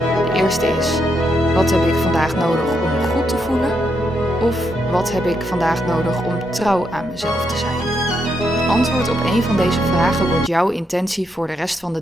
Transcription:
Already playing: D#5
0.00 E1 E2 E3 E4 G#4 B4 E5 G#5
0.13 G#4 E5 G#5
0.28 E4 F#4 B4 F#5 G#5
0.43 G#4 E5
0.57 E3 E4 G#4 B4 E5 G#5
0.72 C#4 G#4 C#5 E5
0.86 D#4 E4 B4 D#5 G#5
1.02 G#4 E5
1.16 E3 E4 G#4 B4 E5 G#5
1.30 G#4 E5
1.45 E4 B4 G#5
1.60 G#4 E5
1.75 E4 B4 C#5 G#5
1.89 G#4 E5
2.03 E4 B4 G#5
2.18 G#4 E5
2.33 D#2 F#3 B3 A4 B4 D#5 F#5
2.48 D#4 D#5
2.63 C#4 C#5
2.77 D#4 D#5
2.91 C#4 C#5
3.07 B3 B4
3.36 A3 A4
3.50 E1 E2 E3 G#3 G#4 B4 C#5 E5
3.66 A3 A4
3.80 B3 B4
3.95 A3 A4
4.10 E3 G#3 G#4 B4 E5
4.26 F#3 F#4
4.40 E3 E4 A4
4.72 B1 B2 D#3 G#3 G#4 B4 D#5
5.35 D#3 F#3 F#4 B4 D#5
5.84 A5
5.99 G#5
6.14 F#5
6.47 E5
6.60 D#5
6.76 E5
6.92 D#5
7.21 E1 E2 G#3 C#4 G#4 C#5 C#6
7.36 B3 B4
7.50 G#3 B3 G#4 B4 B5
7.65 B3 B4
7.79 G#3 G#4 G#5 G#6
7.94 B3 B4
8.08 G#3 F#4 G#4 F#5 F#6
8.24 B3 D#4 B4 D#5 D#6
8.38 G#3 E4 G#4 E5 E6
8.54 B3 B4
8.69 G#3 G#4
8.83 B3 D#4 B4 D#5 D#6
8.97 G#3 C#4 G#4 C#5 C#6
9.12 B3 B4
9.26 G#3 B3 G#4 B4 B5
9.42 B3 D#4 B4 D#5 D#6
9.56 F#3 C#4 F#4 A4 C#5 C#6
9.72 A3 E4
9.87 F#3 F#4
10.01 A3 E4
10.16 F#3 F#4
10.31 A3 E4

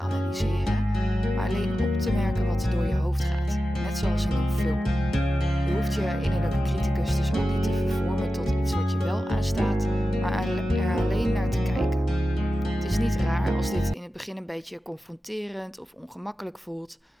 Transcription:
Already playing: F#2 F#3 A3 G#4
0.11 C#4
0.39 F#1 A3
0.67 G#1 G#2
0.95 F#3
1.23 A#3
1.50 F#3
1.78 D#2 A#3
2.06 G#1 C4
2.35 G#1 A#3
2.64 A#1 F#3
2.91 C#2
3.20 F3
3.47 G#3
3.75 F3
4.02 G#1 G#3
4.31 C2 C4
4.58 G#3
4.85 C2 F3
5.13 C#2 C#3
5.41 F3
5.68 G#3
5.95 F3
6.24 G#1 G#3
6.51 C2 C4
6.78 C2 G#3
7.07 C#2 F3
7.33 F#1 F#3 A3 C#4 F#4
7.38 G#4
7.63 A3
7.91 C#4
8.18 A3
8.46 C#2 C#4
8.72 F#2 G#4
9.00 C#4
9.30 F#1 A3
9.57 G#1 G#2 A#3 D#4 F#4
9.62 C4 A#4
9.85 F#3
10.13 A#3
10.42 F#3
10.70 D#2 A#3
10.94 G#1 C4 D#4 F#4 A#4
11.25 G#1 A#3
11.52 A#1 F#3
11.76 C4 D#4 F4
11.81 C#2 G#4
12.07 F3
12.37 G#3
12.65 F3
12.91 G#1 G#3
13.19 C2 C4
13.45 G#3 C4 D#4 F4 A#4
13.74 F#1 F3

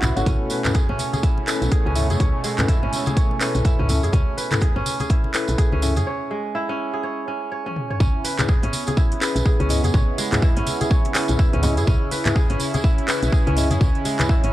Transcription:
Already playing: C#3 G#3 B3 C#4 E4 F#4 G#4 C#5
0.02 B1, clap, closed hi-hat, tambourine, muted conga, low conga
0.16 G#1 C#4 E4 F#4 A4 C#5, closed hi-hat, tambourine
0.26 C#2 B2 A3 C#4, kick, closed hi-hat, tambourine, muted conga, high conga, low conga
0.50 B4, open hi-hat, tambourine, muted conga
0.64 C#4 E4 A4 B4, clap, closed hi-hat, mid tom, tambourine, high conga, low conga
0.75 G#4, kick, closed hi-hat, tambourine
0.89 G#1 C#4, muted conga
0.98 open hi-hat, tambourine, high conga
1.13 G#4, closed hi-hat, tambourine, muted conga, high conga
1.23 E4, kick, closed hi-hat, tambourine
1.38 muted conga
1.47 C#4 E4 A4 B4, clap, open hi-hat, tambourine
1.62 B1, closed hi-hat, tambourine
1.71 G#4, kick, closed hi-hat, tambourine
1.86 C#2 C#4, high conga
1.95 C#4 E4 A4 E5, mid tom, open hi-hat, tambourine, muted conga
2.10 F#2 G#4, closed hi-hat, tambourine, high conga
2.20 C#2 C#5, kick, closed hi-hat, tambourine, muted conga, low conga
2.44 G#3, open hi-hat, tambourine, muted conga
2.58 C#4 E4 A4 B4, clap, closed hi-hat, mid tom, tambourine, high conga, low conga
2.68 E4, kick, closed hi-hat, tambourine
2.83 G#1 C#4, muted conga
2.93 open hi-hat, tambourine, high conga
3.06 G#4, closed hi-hat, tambourine, muted conga, high conga
3.17 C#5, kick, closed hi-hat, tambourine
3.31 muted conga
3.41 C#4 E4 A4 B4, clap, open hi-hat, tambourine
3.55 B1, closed hi-hat, mid tom, tambourine, high conga
3.65 E4, kick, closed hi-hat, tambourine, muted conga
3.79 C#2 C#4, mid tom
3.89 C#4 E4 A4 E5, open hi-hat, tambourine, muted conga, low conga
4.03 F#2 G#4, closed hi-hat, tambourine
4.13 C#2 C#4, kick, closed hi-hat, tambourine, muted conga, high conga, low conga
4.37 B4, open hi-hat, tambourine, muted conga
4.51 C#4 E4 A4 B4, clap, closed hi-hat, mid tom, tambourine, high conga, low conga
4.61 G#4, kick, closed hi-hat, tambourine
4.76 G#1 C#4, muted conga
4.86 open hi-hat, tambourine, high conga
5.00 G#4, closed hi-hat, tambourine, muted conga, high conga
5.09 E4, kick, closed hi-hat, tambourine
5.24 muted conga
5.34 C#4 E4 A4 B4, clap, open hi-hat, tambourine
5.48 B1, closed hi-hat, tambourine
5.58 G#4, kick, closed hi-hat, tambourine, muted conga
5.72 C#2 C#4, high conga
5.82 C#4 E4 A4 E5, mid tom, open hi-hat, tambourine, muted conga
5.96 F#2 G#4, closed hi-hat, tambourine, high conga
6.07 C#5
6.31 G#3
6.55 E4
6.69 C#4
6.94 G#4
7.03 C#5
7.28 C#4
7.52 C#5
7.66 C#4, high tom
7.76 mid tom
7.90 C#5, mid tom
8.00 C#2 C#3 B3 C#4 E4, kick, tambourine, muted conga, low conga
8.24 B4, open hi-hat, tambourine, muted conga
8.39 C#4 E4 G#4 B4, clap, closed hi-hat, mid tom, tambourine, high conga, low conga
8.48 G#4, kick, tambourine
8.63 G#1 C#4, closed hi-hat, muted conga
8.73 open hi-hat, tambourine, high conga
8.87 G#4, closed hi-hat, tambourine, muted conga, high conga
8.97 E4, kick, tambourine
9.12 closed hi-hat, muted conga
9.21 C#4 E4 G#4 B4, clap, open hi-hat, tambourine
9.36 B1, closed hi-hat, tambourine
9.45 G#4, kick, tambourine, muted conga
9.60 C#2 C#4, closed hi-hat, high conga
9.69 C#4 E4 G#4 D#5, mid tom, open hi-hat, tambourine, muted conga
9.84 F#2 G#4, closed hi-hat, tambourine, high conga
9.94 C#2 C#5, kick, tambourine, muted conga, high conga, low conga
10.18 G#3, open hi-hat, tambourine, muted conga
10.32 C#4 E4 G#4 B4, clap, closed hi-hat, mid tom, tambourine, high conga, low conga
10.42 E4, kick, tambourine
10.57 G#1 C#4, closed hi-hat, muted conga
10.67 open hi-hat, tambourine, high conga
10.81 G#4, closed hi-hat, tambourine, muted conga, high conga
10.91 C#5, kick, tambourine
11.05 closed hi-hat, muted conga
11.15 C#4 E4 G#4 B4, clap, open hi-hat, tambourine
11.28 B1, closed hi-hat, mid tom, tambourine, high conga
11.39 E4, kick, tambourine, muted conga
11.53 C#2 C#4, closed hi-hat, mid tom
11.63 C#4 E4 G#4 D#5, open hi-hat, tambourine, muted conga, low conga
11.77 F#2 G#4, closed hi-hat, tambourine
11.87 C#2 C#4, kick, tambourine, muted conga, low conga
12.11 B4, open hi-hat, tambourine, muted conga
12.25 C#4 E4 G#4 B4, clap, closed hi-hat, mid tom, tambourine, high conga, low conga
12.36 G#4, kick, tambourine
12.50 G#1 C#4, closed hi-hat, muted conga
12.59 open hi-hat, tambourine, high conga
12.74 G#4, closed hi-hat, tambourine, muted conga, high conga
12.84 E4, kick, tambourine
12.98 closed hi-hat, muted conga
13.08 C#4 E4 G#4 B4, clap, open hi-hat, tambourine
13.23 B1, closed hi-hat, tambourine
13.32 G#4, kick, tambourine, muted conga
13.47 C#2 C#4, closed hi-hat, high conga
13.56 C#4 E4 G#4 D#5, mid tom, open hi-hat, tambourine, muted conga
13.71 F#2 G#4, closed hi-hat, tambourine, high conga
13.81 C#2 C#5, kick, tambourine, muted conga, high conga, low conga
13.95 closed hi-hat
14.05 G#3, open hi-hat, tambourine, muted conga
14.19 C#4 E4 G#4 B4, clap, closed hi-hat, mid tom, tambourine, high conga, low conga
14.29 E4, kick, tambourine
14.44 G#1 C#4, closed hi-hat, muted conga

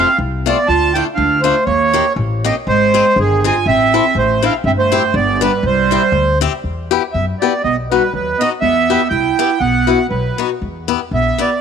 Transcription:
Already playing: C4 F5
0.18 C2
0.46 A3 B3 C4 F4 D5
0.67 D2 F4 A5
0.94 A3 D4 E4 F4 G5
1.15 D2 D4 F5
1.41 A3 D4 F4 C5
1.66 D#2 A#3 C#5
1.93 A#3 D#4 G4
2.16 A1
2.44 A#3 C4 D#4 G4 D#5
2.67 G#1 G#3 C5
2.94 C4 D#4 G#4
3.16 G1 D#3 G#4
3.44 C4 D#4 F4 G#4 G#5
3.66 A1 C4 E5
3.94 C4 E4 A4
4.15 A1 A3 C5
4.42 C4 D4 E4 A4 F5
4.64 G1 C4 E5
4.78 A3 C5
4.92 C4 E4 G4
5.14 G1 B3 D5
5.41 G3 B3 D4 G4 B4
5.63 C2 G3 C5
5.91 C4 E4 G4
6.12 D2
6.41 C4 E4 G4
6.64 E2
6.91 B3 E4 G4
7.13 F#2 B3 E5
7.40 B3 E4 G4 D5
7.64 B1 B3 D#5
7.90 G3 B3 D#4 F#4 B4
8.12 D#2 F#3 B4
8.38 B3 D#4 F#4 D#5
8.61 E2 B3 E5
8.90 B3 E4 G4
9.09 C2 E4 G5
9.39 B3 E4 G4
9.60 B1 B3 F#5
9.87 B3 E4 F#4
10.09 B1 F#3 B4
10.38 B3 D#4 F#4
10.62 E2
10.88 B3 E4 G4
11.11 A#1 B3 E5
11.38 B3 E4 G4 D5

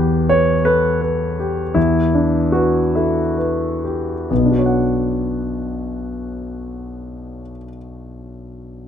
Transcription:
Already playing: E2 G4 B4
0.29 B4 C#5
0.65 A4 B4
1.01 B4
1.39 G4
1.74 E2 E4
2.15 D4
2.52 F#4 B4
2.95 E4 A4
3.38 B4
3.84 G4
4.30 B1 B3
4.38 B2
4.45 D4
4.52 F#4
4.59 C#5
4.66 F#5

